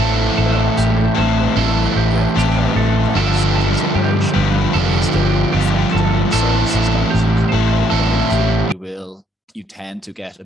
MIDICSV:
0, 0, Header, 1, 5, 480
1, 0, Start_track
1, 0, Key_signature, 0, "minor"
1, 0, Tempo, 793651
1, 1906, Time_signature, 4, 2, 24, 8
1, 5274, End_track
2, 0, Start_track
2, 0, Title_t, "Clean electric guitar"
2, 0, Program_c, 0, 27
2, 0, Note_on_c, 0, 69, 91
2, 220, Note_off_c, 0, 69, 0
2, 227, Note_on_c, 0, 69, 72
2, 467, Note_off_c, 0, 69, 0
2, 472, Note_on_c, 0, 67, 79
2, 713, Note_on_c, 0, 72, 74
2, 948, Note_off_c, 0, 72, 0
2, 950, Note_on_c, 0, 69, 78
2, 968, Note_off_c, 0, 67, 0
2, 1188, Note_off_c, 0, 69, 0
2, 1191, Note_on_c, 0, 67, 76
2, 1439, Note_off_c, 0, 67, 0
2, 1439, Note_on_c, 0, 67, 78
2, 1670, Note_off_c, 0, 67, 0
2, 1672, Note_on_c, 0, 69, 68
2, 1909, Note_off_c, 0, 69, 0
2, 1916, Note_on_c, 0, 69, 90
2, 2138, Note_off_c, 0, 69, 0
2, 2146, Note_on_c, 0, 69, 72
2, 2386, Note_off_c, 0, 69, 0
2, 2391, Note_on_c, 0, 67, 84
2, 2632, Note_on_c, 0, 71, 80
2, 2865, Note_off_c, 0, 71, 0
2, 2867, Note_on_c, 0, 69, 81
2, 2886, Note_off_c, 0, 67, 0
2, 3104, Note_on_c, 0, 67, 81
2, 3107, Note_off_c, 0, 69, 0
2, 3342, Note_off_c, 0, 67, 0
2, 3342, Note_on_c, 0, 67, 76
2, 3579, Note_off_c, 0, 67, 0
2, 3581, Note_on_c, 0, 69, 75
2, 3817, Note_off_c, 0, 69, 0
2, 3825, Note_on_c, 0, 69, 90
2, 4049, Note_off_c, 0, 69, 0
2, 4056, Note_on_c, 0, 69, 73
2, 4296, Note_on_c, 0, 67, 85
2, 4301, Note_off_c, 0, 69, 0
2, 4529, Note_on_c, 0, 72, 74
2, 4775, Note_off_c, 0, 72, 0
2, 4777, Note_on_c, 0, 69, 85
2, 4796, Note_off_c, 0, 67, 0
2, 5018, Note_on_c, 0, 67, 73
2, 5022, Note_off_c, 0, 69, 0
2, 5274, Note_off_c, 0, 67, 0
2, 5274, End_track
3, 0, Start_track
3, 0, Title_t, "Overdriven electric guitar"
3, 0, Program_c, 1, 29
3, 945, Note_on_c, 1, 45, 73
3, 947, Note_on_c, 1, 52, 79
3, 951, Note_on_c, 1, 60, 74
3, 958, Note_on_c, 1, 64, 84
3, 964, Note_on_c, 1, 69, 81
3, 1891, Note_off_c, 1, 45, 0
3, 1892, Note_off_c, 1, 52, 0
3, 1894, Note_off_c, 1, 60, 0
3, 1898, Note_off_c, 1, 64, 0
3, 1901, Note_off_c, 1, 69, 0
3, 2861, Note_on_c, 1, 43, 67
3, 2863, Note_on_c, 1, 50, 71
3, 2868, Note_on_c, 1, 53, 72
3, 2872, Note_on_c, 1, 59, 83
3, 2876, Note_on_c, 1, 65, 77
3, 2878, Note_on_c, 1, 67, 78
3, 3809, Note_off_c, 1, 43, 0
3, 3810, Note_off_c, 1, 50, 0
3, 3813, Note_off_c, 1, 53, 0
3, 3815, Note_off_c, 1, 59, 0
3, 3816, Note_off_c, 1, 65, 0
3, 3840, Note_off_c, 1, 67, 0
3, 4779, Note_on_c, 1, 45, 72
3, 4783, Note_on_c, 1, 52, 75
3, 4786, Note_on_c, 1, 60, 73
3, 4794, Note_on_c, 1, 64, 79
3, 4796, Note_on_c, 1, 69, 79
3, 5274, Note_off_c, 1, 45, 0
3, 5274, Note_off_c, 1, 52, 0
3, 5274, Note_off_c, 1, 60, 0
3, 5274, Note_off_c, 1, 64, 0
3, 5274, Note_off_c, 1, 69, 0
3, 5274, End_track
4, 0, Start_track
4, 0, Title_t, "Overdriven electric guitar"
4, 0, Program_c, 2, 29
4, 0, Note_on_c, 2, 45, 98
4, 0, Note_on_c, 2, 52, 96
4, 0, Note_on_c, 2, 60, 86
4, 0, Note_on_c, 2, 64, 103
4, 0, Note_on_c, 2, 69, 104
4, 686, Note_off_c, 2, 45, 0
4, 686, Note_off_c, 2, 69, 0
4, 689, Note_off_c, 2, 64, 0
4, 690, Note_off_c, 2, 52, 0
4, 691, Note_off_c, 2, 60, 0
4, 693, Note_on_c, 2, 69, 87
4, 696, Note_on_c, 2, 64, 84
4, 701, Note_on_c, 2, 60, 69
4, 702, Note_on_c, 2, 52, 73
4, 703, Note_on_c, 2, 45, 68
4, 1405, Note_off_c, 2, 69, 0
4, 1407, Note_off_c, 2, 64, 0
4, 1409, Note_off_c, 2, 60, 0
4, 1410, Note_off_c, 2, 52, 0
4, 1411, Note_off_c, 2, 45, 0
4, 1419, Note_on_c, 2, 52, 80
4, 1420, Note_on_c, 2, 45, 72
4, 1426, Note_on_c, 2, 60, 80
4, 1428, Note_on_c, 2, 69, 89
4, 1429, Note_on_c, 2, 64, 86
4, 1889, Note_off_c, 2, 45, 0
4, 1889, Note_off_c, 2, 52, 0
4, 1892, Note_off_c, 2, 60, 0
4, 1893, Note_off_c, 2, 64, 0
4, 1893, Note_off_c, 2, 69, 0
4, 1899, Note_on_c, 2, 43, 92
4, 1900, Note_on_c, 2, 50, 96
4, 1905, Note_on_c, 2, 53, 100
4, 1905, Note_on_c, 2, 59, 98
4, 1911, Note_on_c, 2, 65, 114
4, 1912, Note_on_c, 2, 67, 108
4, 2608, Note_off_c, 2, 43, 0
4, 2609, Note_off_c, 2, 50, 0
4, 2611, Note_off_c, 2, 53, 0
4, 2611, Note_off_c, 2, 59, 0
4, 2614, Note_off_c, 2, 65, 0
4, 2620, Note_off_c, 2, 67, 0
4, 2623, Note_on_c, 2, 67, 85
4, 2625, Note_on_c, 2, 59, 80
4, 2626, Note_on_c, 2, 65, 82
4, 2631, Note_on_c, 2, 43, 72
4, 2631, Note_on_c, 2, 50, 77
4, 2631, Note_on_c, 2, 53, 77
4, 3328, Note_off_c, 2, 43, 0
4, 3331, Note_off_c, 2, 59, 0
4, 3332, Note_off_c, 2, 65, 0
4, 3334, Note_off_c, 2, 50, 0
4, 3334, Note_off_c, 2, 53, 0
4, 3335, Note_on_c, 2, 43, 73
4, 3342, Note_on_c, 2, 53, 81
4, 3343, Note_on_c, 2, 50, 72
4, 3347, Note_off_c, 2, 67, 0
4, 3349, Note_on_c, 2, 59, 89
4, 3349, Note_on_c, 2, 67, 82
4, 3350, Note_on_c, 2, 65, 91
4, 3806, Note_off_c, 2, 43, 0
4, 3810, Note_off_c, 2, 50, 0
4, 3810, Note_off_c, 2, 53, 0
4, 3813, Note_off_c, 2, 59, 0
4, 3814, Note_off_c, 2, 65, 0
4, 3820, Note_on_c, 2, 45, 91
4, 3825, Note_on_c, 2, 52, 92
4, 3829, Note_off_c, 2, 67, 0
4, 3830, Note_on_c, 2, 64, 107
4, 3831, Note_on_c, 2, 60, 95
4, 3832, Note_on_c, 2, 69, 104
4, 4529, Note_off_c, 2, 45, 0
4, 4532, Note_off_c, 2, 52, 0
4, 4534, Note_off_c, 2, 60, 0
4, 4534, Note_off_c, 2, 64, 0
4, 4535, Note_off_c, 2, 69, 0
4, 4548, Note_on_c, 2, 69, 84
4, 4553, Note_on_c, 2, 64, 86
4, 4558, Note_on_c, 2, 52, 69
4, 4558, Note_on_c, 2, 60, 68
4, 4563, Note_on_c, 2, 45, 67
4, 5252, Note_off_c, 2, 45, 0
4, 5253, Note_off_c, 2, 69, 0
4, 5256, Note_off_c, 2, 64, 0
4, 5257, Note_off_c, 2, 52, 0
4, 5258, Note_off_c, 2, 60, 0
4, 5274, End_track
5, 0, Start_track
5, 0, Title_t, "Fingered electric bass"
5, 0, Program_c, 3, 33
5, 0, Note_on_c, 3, 33, 91
5, 168, Note_off_c, 3, 33, 0
5, 230, Note_on_c, 3, 33, 82
5, 406, Note_off_c, 3, 33, 0
5, 469, Note_on_c, 3, 33, 84
5, 646, Note_off_c, 3, 33, 0
5, 712, Note_on_c, 3, 33, 81
5, 888, Note_off_c, 3, 33, 0
5, 946, Note_on_c, 3, 33, 93
5, 1124, Note_off_c, 3, 33, 0
5, 1183, Note_on_c, 3, 33, 78
5, 1362, Note_off_c, 3, 33, 0
5, 1430, Note_on_c, 3, 33, 86
5, 1607, Note_off_c, 3, 33, 0
5, 1666, Note_on_c, 3, 33, 86
5, 1844, Note_off_c, 3, 33, 0
5, 1906, Note_on_c, 3, 31, 92
5, 2261, Note_off_c, 3, 31, 0
5, 2387, Note_on_c, 3, 43, 88
5, 2565, Note_off_c, 3, 43, 0
5, 2635, Note_on_c, 3, 31, 87
5, 2809, Note_off_c, 3, 31, 0
5, 2867, Note_on_c, 3, 29, 92
5, 3045, Note_off_c, 3, 29, 0
5, 3107, Note_on_c, 3, 31, 79
5, 3284, Note_off_c, 3, 31, 0
5, 3349, Note_on_c, 3, 31, 80
5, 3526, Note_off_c, 3, 31, 0
5, 3592, Note_on_c, 3, 31, 83
5, 3768, Note_off_c, 3, 31, 0
5, 3830, Note_on_c, 3, 33, 90
5, 4006, Note_off_c, 3, 33, 0
5, 4075, Note_on_c, 3, 33, 88
5, 4249, Note_off_c, 3, 33, 0
5, 4318, Note_on_c, 3, 33, 97
5, 4492, Note_off_c, 3, 33, 0
5, 4553, Note_on_c, 3, 33, 82
5, 4728, Note_off_c, 3, 33, 0
5, 4789, Note_on_c, 3, 33, 93
5, 4966, Note_off_c, 3, 33, 0
5, 5029, Note_on_c, 3, 33, 78
5, 5206, Note_off_c, 3, 33, 0
5, 5274, End_track
0, 0, End_of_file